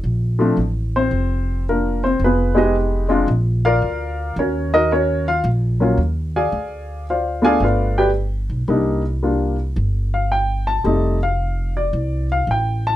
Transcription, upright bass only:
X:1
M:4/4
L:1/8
Q:"Swing" 1/4=111
K:Bb
V:1 name="Upright bass" clef=bass
B,,,2 A,,,2 F,,,4 | F,,,4 B,,,2 D,,2 | E,,4 B,,,2 E,,2 | D,,4 G,,,3 =B,,, |
C,,4 G,,,4 | F,,,4 C,,2 A,,,2 |]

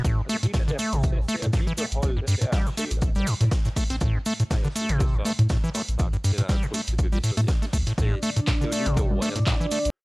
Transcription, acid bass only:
X:1
M:4/4
L:1/16
Q:"Swing 16ths" 1/4=121
K:Am
V:1 name="Acid bass" clef=bass
A,, G,, A, A,, A,, D, A, C,2 G,, A, A,, A,, E, A, z | z G,, G,, A,, G, A,, A, z2 G, G,, A,, z A,, A, C | A,, G,, A, A,, A,, D, A, C,2 G,, A, A,, A,, E, A, z | z G,, G,, A,, G, A,, A, z2 G, A,, A, z A, A, A,, |
A,, G,, A, A,, A,, D, A, C,2 G,, A, A,, A,, E, A, z |]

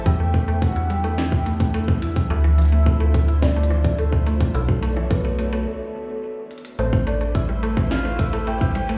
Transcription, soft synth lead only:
X:1
M:4/4
L:1/16
Q:1/4=107
K:Am
V:1 name="Soft synth lead"
g4 ^f2 g8 z2 | e8 d4 A3 z | A4 B4 A6 z2 | c2 d2 e4 f2 e2 g3 z |]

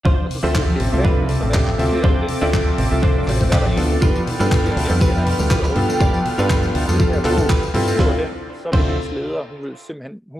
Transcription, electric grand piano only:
X:1
M:4/4
L:1/16
Q:1/4=121
K:Ddor
V:1 name="Electric grand piano"
z3 [CFAe]4 [CFAe]6- [CFAe] [CFAe]2- | [CFAe]3 [CFAe]4 [CFAe]6- [CFAe] [B,DFA]2- | [B,DFA]3 [B,DFA]4 [B,DFA]6- [B,DFA] [B,DFA]2- | [B,DFA]3 [B,DFA]4 [B,DFA]3 [B,DFA] [B,DFA] z2 [CEFA]2 |
[CEFA] z4 z [CEFA]2 z8 |]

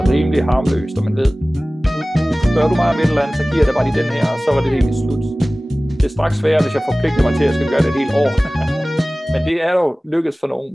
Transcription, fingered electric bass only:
X:1
M:4/4
L:1/16
Q:"Swing 16ths" 1/4=101
K:Ebm
V:1 name="Fingered electric bass" clef=bass
E,,4 E,, z A,,2 z E,, E,4 E,,2 | B,,,4 B,,, z =D,,2 z B,,, B,,4 B,,,2 | A,,,4 A,,, z D,,2 z A,,, A,,4 B,,,2 | E,,4 E,, z A,,2 z E,, E,4 E,,2 |]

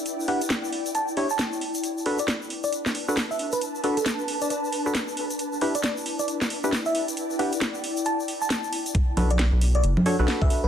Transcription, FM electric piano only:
X:1
M:4/4
L:1/16
Q:"Swing 16ths" 1/4=135
K:Bm
V:1 name="FM electric piano"
z2 f z4 z a z2 a3 z2 | z3 d z3 d z4 z e2 B | z3 A z3 d d z6 z | z3 d d z2 d z4 z e2 z |
z2 f z4 z a z2 a3 z2 | z3 d d z2 d z4 z e2 B |]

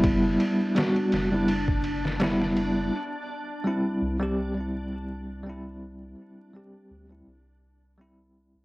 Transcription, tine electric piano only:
X:1
M:4/4
L:1/16
Q:"Swing 16ths" 1/4=83
K:Clyd
V:1 name="Tine electric piano"
[G,B,E]4 [G,B,F]3 [G,B,E] z4 [G,B,E]4 | z4 [G,CE]3 [G,CG]2 [G,CE]4- [G,CE] [G,CE]2- | [G,CE]4 [G,CG]3 [G,CE] z4 [G,CE]4 |]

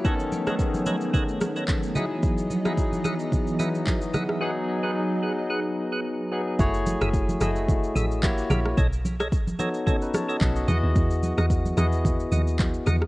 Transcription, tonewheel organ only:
X:1
M:4/4
L:1/16
Q:"Swing 16ths" 1/4=110
K:E
V:1 name="Tonewheel organ"
[ABcd] z2 [ABcd] z2 [ABcd] z [ABcd] z2 [ABcd] z2 [Gdef] z | z3 [Gdef] z2 [Gdef] z3 [Gdef] z3 [Gdef] z | [GBf] z2 [GBf] z2 [GBf] z [GBf] z2 [GBf] z2 [GBf] z | z3 [GAe] z2 [GAe] z3 [GAe] z3 [=G^Ae] z |
[Acd] z2 [Acd] z2 [Acd] z [Acd] z2 [Acd] z2 [Gdf] z | z3 [Gdf] z2 [Gdf] z3 [Gdf] z3 [Gdf] z |]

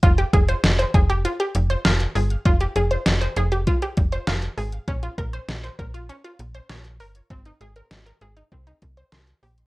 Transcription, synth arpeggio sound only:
X:1
M:4/4
L:1/16
Q:1/4=99
K:Fm
V:1 name="Synth arpeggio sound"
F G A c z c A G F G z c f z A z | F G A c z c A G F G z c f z A z | D F B c z c B F D F z c d z B z | C E A B z B A E C E z c c' z G z |]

